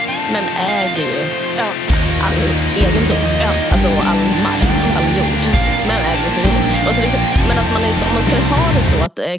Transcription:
Already playing: A5
0.07 F2 C3 F3 A3 C4 F4 D#5 A5
0.68 C3 F3 A3 C4 F5
0.96 F3 A3 C4 C5
1.00 F2 C3
1.58 F3 A3 C4
1.89 D#2 D#3 F3 A#3 D#4 D#5 A#5, kick, crash
2.20 F3 A#3 D#4, ride
2.50 D#3 F3 A#3 D#4, ride
2.81 D#2 D#3 F3 A#3 D#4, kick, snare, ride
3.10 D#3 F3 A#3 D#4 D#5, ride
3.41 F3 A#3 D#4, ride
3.70 G2 D3 G3 A#3 D4 G4 A#4 G5 A5, kick, ride
4.01 G3 A#3 D4 A5, ride
4.31 G2 D3 G3 A#3 D4, ride
4.62 D2 G2 D3 G3 A#3 D4 G5, kick, snare, ride
4.93 G2 D3 G3 A#3 D4, ride
5.22 G3 A#3 D4, ride
5.51 A#1 A#2 F3 A#3 D4 F5 A5, kick, ride
5.84 F3 A#3 D4 G5, ride
6.14 A#2 F3 A#3 D4 A5, ride
6.44 A#1 A#2 F3 A#3 D4 G5, kick, snare, ride
6.73 A#2 F3 A#3 D4 F5, ride
7.05 F3 A#3 D4 G5, ride
7.33 F1 F2 C3 F3 A3 D#4 A4 F5 A5, kick, ride
7.37 C4
7.66 F2 F3 A3 C4, ride
7.96 F1 C3 F3 A3 C4, ride
8.26 C2 F2 C3 F3 A3 C4, snare
8.54 F2 C3 F3 A3 C4, high tom
8.72 mid tom
8.87 F3 A3 C4, mid tom

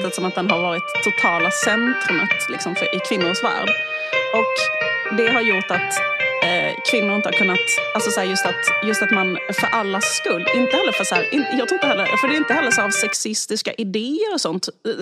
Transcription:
0.05 A#4
0.50 D5
0.95 A#4
1.18 A#4
1.40 D5
1.63 A#4
1.87 G4
2.09 A#4
2.31 D5
2.54 G4
2.76 D5
3.00 C5
3.21 A#4
3.67 D#5
4.13 C5
4.36 C5
4.58 D#5
4.81 A#4
5.05 G4
5.27 A#4
5.51 D5
5.74 G4
5.97 D5
6.20 C5
6.42 A#4
6.89 D5
7.33 A#4
7.55 A#4
7.78 D5
7.99 A#4
8.22 G4
8.45 A#4
8.68 D5
8.91 G4
9.13 D5
9.36 C5
9.58 A#4
10.03 D#5
10.48 C5
10.71 C5
10.93 D#5
11.16 A4
11.38 G4
11.82 D5
12.06 C5
12.28 A#4
12.50 G4
12.72 G4
12.95 D5

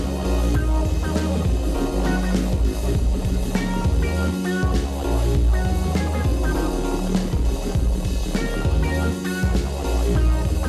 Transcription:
Already playing: C#2 F#3 C#4 F4 F#4 A#4 D#5
0.13 open hi-hat
0.24 A#1 C#4 F4 F#4 A#4, open hi-hat
0.43 open hi-hat
0.54 D#4, kick, open hi-hat
0.73 open hi-hat
0.85 D#2, kick, open hi-hat
1.02 D#4, open hi-hat
1.15 D#4, snare, open hi-hat
1.33 open hi-hat
1.45 G#1 C#4 F4 F#4 C5, kick, open hi-hat
1.63 open hi-hat
1.75 D#1 C#4 F4 F#4 A#4, open hi-hat
1.92 G#1, open hi-hat
2.05 C#4 F4 F#4 A#4, open hi-hat
2.23 F#4, open hi-hat
2.35 snare, open hi-hat
2.52 C#4 F4 F#4 A#4, kick, cross-stick, open hi-hat
2.65 cross-stick, open hi-hat
2.82 A#1, open hi-hat
2.95 D#1, kick, open hi-hat
3.12 open hi-hat
3.25 kick, open hi-hat
3.43 open hi-hat
3.54 A#4, snare, open hi-hat
3.73 open hi-hat
3.84 D#2 C#4 F4 F#4 A#4, kick, open hi-hat
4.02 A#4, open hi-hat
4.15 open hi-hat
4.32 cross-stick, open hi-hat
4.44 F#4, open hi-hat
4.63 C#2, kick
4.74 snare, open hi-hat
4.92 open hi-hat
5.04 A#1 C#4 F4 F#4 A#4, open hi-hat
5.23 open hi-hat
5.35 kick, open hi-hat
5.53 F#4, open hi-hat
5.65 D#2, kick, open hi-hat
5.95 G#4, cross-stick, snare, open hi-hat
6.13 G#4, open hi-hat
6.24 G#1 C#4 F4 F#4 C5, kick, open hi-hat
6.43 D#4, open hi-hat
6.55 F#1 C#4 D#4 F4 F#4 A#4, open hi-hat
6.72 D#1, open hi-hat
6.84 C#4 F4 F#4 A#4, open hi-hat
7.03 open hi-hat
7.15 snare, open hi-hat
7.32 D#1 C#4 F4 F#4 A#4, kick, cross-stick, open hi-hat
7.44 D#1, cross-stick, open hi-hat
7.62 open hi-hat
7.75 D#1, kick, open hi-hat
7.93 open hi-hat
8.05 kick, open hi-hat
8.23 open hi-hat
8.34 A#4, snare, open hi-hat
8.53 open hi-hat
8.64 D#2 C#4 F4 F#4 A#4, kick, open hi-hat
8.82 A#4, open hi-hat
8.94 open hi-hat
9.12 cross-stick, open hi-hat
9.24 F#4, open hi-hat
9.42 C#2, kick, open hi-hat
9.54 snare, open hi-hat
9.72 open hi-hat
9.84 A#1 C#4 F4 F#4 A#4, open hi-hat
10.02 open hi-hat
10.15 D#4, kick, open hi-hat
10.33 open hi-hat
10.45 D#2, kick, open hi-hat
10.63 D#4, open hi-hat

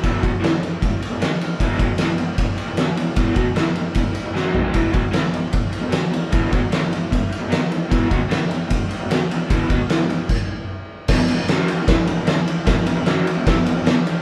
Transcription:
0.02 E2 B2 E3, kick, ride
0.20 B2 F#3, kick
0.24 ride
0.31 muted overdriven electric guitar stroke
0.40 A2 E3, ride
0.45 snare
0.52 E2 B2
0.60 E2 B2, ride
0.82 E2 B2, kick, ride
1.01 muted overdriven electric guitar stroke, ride
1.11 E2 B2
1.21 B2 F#3, snare, ride
1.32 muted overdriven electric guitar stroke
1.41 E2 B2, ride
1.60 E2 B2 E3, kick, ride
1.79 B2 F#3, kick, ride
1.91 muted overdriven electric guitar stroke
1.98 A2 E3, snare, ride
2.09 E2 B2
2.18 E2 B2, ride
2.38 E2 B2, kick, ride
2.58 muted overdriven electric guitar stroke, ride
2.67 E2 B2
2.77 B2 F#3, snare, ride
2.87 muted overdriven electric guitar stroke
2.97 E2 B2, ride
3.16 E2 B2 E3, kick, ride
3.36 B2 F#3, kick, ride
3.45 muted overdriven electric guitar stroke
3.56 A2 E3, snare, ride
3.66 E2 B2
3.75 E2 B2, ride
3.95 E2 B2, kick, ride
4.14 muted overdriven electric guitar stroke, ride
4.24 E2 B2
4.33 F#2 C#3 F#3, snare
4.52 E2 B2, floor tom
4.63 B2 F#3
4.73 E2 B2 E3, kick, ride
4.92 B2 F#3, kick, ride
5.03 muted overdriven electric guitar stroke
5.12 A2 E3, snare, ride
5.23 E2 B2
5.32 E2 B2, ride
5.52 E2 B2, kick, ride
5.70 muted overdriven electric guitar stroke, ride
5.80 E2 B2
5.90 B2 F#3, snare, ride
6.01 muted overdriven electric guitar stroke
6.11 E2 B2, ride
6.31 E2 B2 E3, kick, ride
6.51 B2 F#3, kick, ride
6.63 muted overdriven electric guitar stroke
6.72 A2 E3, snare, ride
6.81 E2 B2
6.91 E2 B2, ride
7.11 E2 B2, kick, ride
7.30 muted overdriven electric guitar stroke, ride
7.40 E2 B2
7.48 B2 F#3, ride
7.53 snare
7.60 muted overdriven electric guitar stroke
7.69 E2 B2, ride
7.89 E2 B2 E3, kick, ride
8.09 B2 F#3, kick, ride
8.21 muted overdriven electric guitar stroke
8.29 A2 E3, snare, ride
8.40 E2 B2
8.49 E2 B2, ride
8.68 E2 B2, kick, ride
8.89 muted overdriven electric guitar stroke, ride
9.00 E2 B2
9.10 B2 F#3, snare, ride
9.21 muted overdriven electric guitar stroke
9.31 E2 B2, ride
9.49 E2 B2 E3, kick, ride
9.70 B2 F#3, kick, ride
9.79 muted overdriven electric guitar stroke
9.90 A2 E3, snare, ride
9.99 E2 B2
10.09 E2 B2, ride
10.29 kick, crash
11.08 E2 B2, kick, snare, crash
11.18 E2 B2
11.28 E2 B2, ride
11.38 E2 B2
11.48 F#2 C#3 F#3, snare, ride
11.68 muted overdriven electric guitar stroke, ride
11.76 E2 B2
11.87 A2 E3, kick, snare, ride
11.96 E2 B2
12.06 E2 B2, ride
12.16 E2 B2
12.25 E2 B2, snare, ride
12.48 ride
12.66 E2 B2, kick, snare, ride
12.77 E2 B2
12.87 E2 B2, ride
12.96 E2 B2
13.06 F#2 C#3 F#3, snare, ride
13.27 muted overdriven electric guitar stroke, ride
13.36 E2 B2
13.45 A2 E3, kick, snare, ride
13.57 E2 B2
13.65 E2 B2, ride
13.75 E2 B2
13.84 E2 B2, snare, ride
14.07 ride

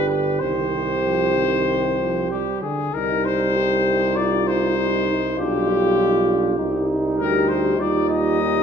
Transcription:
Already playing: G1 D3 D4 G4
0.08 B4
0.39 C2 D#3 C4 G4 C5
1.04 F3
1.36 D#3
2.00 F3
2.31 G3 G4
2.61 D3 G#4
2.94 C2 G3 D#4 A#4
3.25 C5
3.56 G4
4.16 F4 D5
4.47 C5
4.77 D#4
5.08 D#4
5.36 B1 G3 D4 F4 G4
5.68 F4
5.98 D#4
6.29 D4
6.58 C2 G3 D#4
7.18 D2 G4 A#4
7.48 C5
7.77 D#2 G3 D#4 F4 D5
8.09 D#5
8.40 D#4

